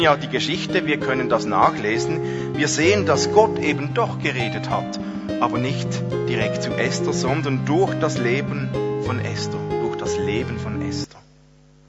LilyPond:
\new Staff \with { instrumentName = "Nylon-string guitar" } { \time 6/8 \key c \minor \tempo 4. = 66 << { <g' bes'>4 <bes' d''>8 <aes' c''>4 <g' bes'>8 | <f' aes'>4 <ees' g'>8 <g' ces''>8 <f' aes'>4 | <ees' g'>4 <ees'' g''>8 <d'' f''>4 <c'' ees''>8 | <b' d''>4 <aes' c''>8 <b' ees''>8 <b' d''>4 |
<g' c''>4 <c'' ees''>8 <bes' d''>4 <aes' c''>8 | <g' bes'>4 <f' aes'>8 <aes' c''>8 <g' bes'>4 | } \\ { ees16 g16 ees'16 g16 ees'16 g16 ees'16 f'16 g16 ees'16 g16 ees'16 | c16 c'16 g16 c'8 c'16 g,16 d16 f16 d16 d'16 d16 | c16 c'16 g16 c'16 ees'16 c'16 g16 aes16 g16 c'16 ees'16 c'16 | b,16 f16 g16 f16 f'16 f16 g16 aes16 g16 f16 f'16 f16 |
c16 c'16 g16 c'16 ees'16 c'16 g16 aes16 g16 c'16 ees'16 c'16 | aes,16 ees16 aes16 ees16 c'16 ees16 f,16 c16 aes16 c16 d'16 c16 | } >> }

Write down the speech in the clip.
ja die Geschichte, wir können das nachlesen, wir sehen, dass Gott eben doch geredet hat, aber nicht direkt zu Esther, sondern durch das Leben von Esther, durch das Leben von Esther.